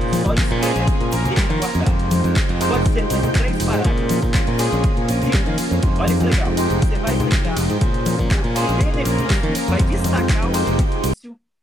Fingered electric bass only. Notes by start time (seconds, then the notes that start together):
Already playing: A#2
0.26 A#2
0.51 A#2
0.76 A#1
1.01 A#2
1.13 A#1
1.26 muted fingered electric bass stroke
1.37 G3
1.50 D#3
1.62 muted fingered electric bass stroke
1.75 F2
1.87 F2
2.24 F2
2.49 F2
2.74 F1
3.11 C2
3.60 F1
3.73 G#2
3.85 A#2
4.23 A#2
4.48 A#2
4.72 A#1
4.97 A#2
5.09 A#1
5.22 muted fingered electric bass stroke
5.34 G3
5.47 D#3
5.58 muted fingered electric bass stroke
5.71 F2
5.83 F2
6.21 F2
6.46 F2
6.71 F1
7.07 C2
7.57 F1
7.70 G#2
7.82 A#2
8.19 A#2
8.44 A#2
8.69 A#1
8.94 A#2
9.05 A#1
9.19 muted fingered electric bass stroke
9.30 G3
9.43 D#3
9.55 muted fingered electric bass stroke
9.68 F2
9.80 F2
10.18 F2
10.42 F2
10.67 F1
11.04 C2